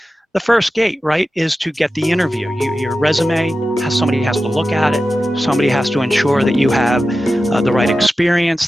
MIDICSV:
0, 0, Header, 1, 5, 480
1, 0, Start_track
1, 0, Tempo, 582524
1, 1435, Time_signature, 4, 2, 24, 8
1, 6651, End_track
2, 0, Start_track
2, 0, Title_t, "Kalimba"
2, 0, Program_c, 0, 108
2, 1667, Note_on_c, 0, 66, 86
2, 1900, Note_off_c, 0, 66, 0
2, 2147, Note_on_c, 0, 68, 64
2, 2294, Note_off_c, 0, 68, 0
2, 2625, Note_on_c, 0, 71, 84
2, 2848, Note_off_c, 0, 71, 0
2, 3105, Note_on_c, 0, 66, 86
2, 3339, Note_off_c, 0, 66, 0
2, 3592, Note_on_c, 0, 68, 66
2, 3736, Note_off_c, 0, 68, 0
2, 4073, Note_on_c, 0, 71, 86
2, 4293, Note_off_c, 0, 71, 0
2, 4552, Note_on_c, 0, 66, 84
2, 4782, Note_off_c, 0, 66, 0
2, 5032, Note_on_c, 0, 68, 69
2, 5176, Note_off_c, 0, 68, 0
2, 5508, Note_on_c, 0, 70, 89
2, 5730, Note_off_c, 0, 70, 0
2, 5983, Note_on_c, 0, 65, 93
2, 6218, Note_off_c, 0, 65, 0
2, 6462, Note_on_c, 0, 68, 63
2, 6611, Note_off_c, 0, 68, 0
2, 6651, End_track
3, 0, Start_track
3, 0, Title_t, "Analog synth pad"
3, 0, Program_c, 1, 89
3, 1427, Note_on_c, 1, 56, 69
3, 1427, Note_on_c, 1, 82, 85
3, 1428, Note_on_c, 1, 59, 74
3, 1431, Note_on_c, 1, 44, 82
3, 1431, Note_on_c, 1, 66, 72
3, 3332, Note_off_c, 1, 82, 0
3, 3342, Note_on_c, 1, 71, 90
3, 5238, Note_off_c, 1, 59, 0
3, 5240, Note_off_c, 1, 44, 0
3, 5240, Note_off_c, 1, 66, 0
3, 5249, Note_off_c, 1, 71, 0
3, 5270, Note_on_c, 1, 65, 76
3, 5271, Note_on_c, 1, 46, 83
3, 5273, Note_on_c, 1, 61, 73
3, 5273, Note_on_c, 1, 70, 92
3, 6651, Note_off_c, 1, 46, 0
3, 6651, Note_off_c, 1, 56, 0
3, 6651, Note_off_c, 1, 61, 0
3, 6651, Note_off_c, 1, 65, 0
3, 6651, Note_off_c, 1, 70, 0
3, 6651, End_track
4, 0, Start_track
4, 0, Title_t, "Tine electric piano"
4, 0, Program_c, 2, 4
4, 5236, Note_on_c, 2, 56, 65
4, 5250, Note_on_c, 2, 58, 58
4, 5267, Note_on_c, 2, 61, 55
4, 5281, Note_on_c, 2, 65, 56
4, 5298, Note_on_c, 2, 70, 73
4, 5445, Control_c, 2, 64, 127
4, 6428, Note_off_c, 2, 56, 0
4, 6437, Note_off_c, 2, 58, 0
4, 6438, Note_on_c, 2, 56, 84
4, 6445, Note_off_c, 2, 61, 0
4, 6452, Note_off_c, 2, 65, 0
4, 6453, Note_on_c, 2, 58, 75
4, 6461, Note_off_c, 2, 70, 0
4, 6467, Note_on_c, 2, 61, 79
4, 6485, Note_on_c, 2, 65, 84
4, 6501, Note_on_c, 2, 75, 97
4, 6651, Note_off_c, 2, 56, 0
4, 6651, Note_off_c, 2, 58, 0
4, 6651, Note_off_c, 2, 61, 0
4, 6651, Note_off_c, 2, 65, 0
4, 6651, Note_off_c, 2, 75, 0
4, 6651, End_track
5, 0, Start_track
5, 0, Title_t, "Drums"
5, 1438, Note_on_c, 9, 82, 29
5, 1521, Note_off_c, 9, 82, 0
5, 1678, Note_on_c, 9, 82, 68
5, 1760, Note_off_c, 9, 82, 0
5, 1812, Note_on_c, 9, 82, 38
5, 1895, Note_off_c, 9, 82, 0
5, 1916, Note_on_c, 9, 82, 30
5, 1999, Note_off_c, 9, 82, 0
5, 2153, Note_on_c, 9, 82, 64
5, 2236, Note_off_c, 9, 82, 0
5, 2291, Note_on_c, 9, 82, 39
5, 2374, Note_off_c, 9, 82, 0
5, 2396, Note_on_c, 9, 82, 29
5, 2479, Note_off_c, 9, 82, 0
5, 2638, Note_on_c, 9, 82, 65
5, 2720, Note_off_c, 9, 82, 0
5, 2770, Note_on_c, 9, 82, 38
5, 2852, Note_off_c, 9, 82, 0
5, 2876, Note_on_c, 9, 82, 30
5, 2958, Note_off_c, 9, 82, 0
5, 3115, Note_on_c, 9, 82, 66
5, 3197, Note_off_c, 9, 82, 0
5, 3248, Note_on_c, 9, 82, 37
5, 3331, Note_off_c, 9, 82, 0
5, 3354, Note_on_c, 9, 82, 28
5, 3436, Note_off_c, 9, 82, 0
5, 3595, Note_on_c, 9, 82, 66
5, 3678, Note_off_c, 9, 82, 0
5, 3729, Note_on_c, 9, 82, 42
5, 3811, Note_off_c, 9, 82, 0
5, 3830, Note_on_c, 9, 82, 31
5, 3912, Note_off_c, 9, 82, 0
5, 4069, Note_on_c, 9, 82, 66
5, 4152, Note_off_c, 9, 82, 0
5, 4206, Note_on_c, 9, 82, 40
5, 4289, Note_off_c, 9, 82, 0
5, 4312, Note_on_c, 9, 82, 32
5, 4395, Note_off_c, 9, 82, 0
5, 4553, Note_on_c, 9, 82, 71
5, 4636, Note_off_c, 9, 82, 0
5, 4688, Note_on_c, 9, 82, 41
5, 4771, Note_off_c, 9, 82, 0
5, 4795, Note_on_c, 9, 82, 30
5, 4877, Note_off_c, 9, 82, 0
5, 5034, Note_on_c, 9, 82, 72
5, 5117, Note_off_c, 9, 82, 0
5, 5168, Note_on_c, 9, 82, 39
5, 5251, Note_off_c, 9, 82, 0
5, 5276, Note_on_c, 9, 82, 31
5, 5358, Note_off_c, 9, 82, 0
5, 5393, Note_on_c, 9, 63, 83
5, 5476, Note_off_c, 9, 63, 0
5, 5515, Note_on_c, 9, 82, 69
5, 5598, Note_off_c, 9, 82, 0
5, 5653, Note_on_c, 9, 82, 42
5, 5735, Note_off_c, 9, 82, 0
5, 5756, Note_on_c, 9, 82, 31
5, 5839, Note_off_c, 9, 82, 0
5, 5990, Note_on_c, 9, 63, 72
5, 5995, Note_on_c, 9, 82, 65
5, 6073, Note_off_c, 9, 63, 0
5, 6077, Note_off_c, 9, 82, 0
5, 6133, Note_on_c, 9, 82, 44
5, 6215, Note_off_c, 9, 82, 0
5, 6241, Note_on_c, 9, 82, 31
5, 6323, Note_off_c, 9, 82, 0
5, 6364, Note_on_c, 9, 63, 58
5, 6446, Note_off_c, 9, 63, 0
5, 6479, Note_on_c, 9, 82, 73
5, 6561, Note_off_c, 9, 82, 0
5, 6604, Note_on_c, 9, 64, 81
5, 6614, Note_on_c, 9, 82, 42
5, 6651, Note_off_c, 9, 64, 0
5, 6651, Note_off_c, 9, 82, 0
5, 6651, End_track
0, 0, End_of_file